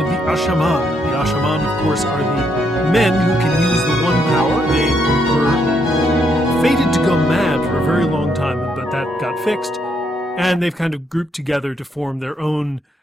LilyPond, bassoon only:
\new Staff \with { instrumentName = "Bassoon" } { \clef bass \time 6/8 \key fis \major \tempo 4. = 103 fis2. | fis2.~ | fis2. | \key b \major e4. dis4. |
e2~ e8 r8 | dis4. e4. | dis4. fis4 r8 | b,4. ais,4. |
b,2. | }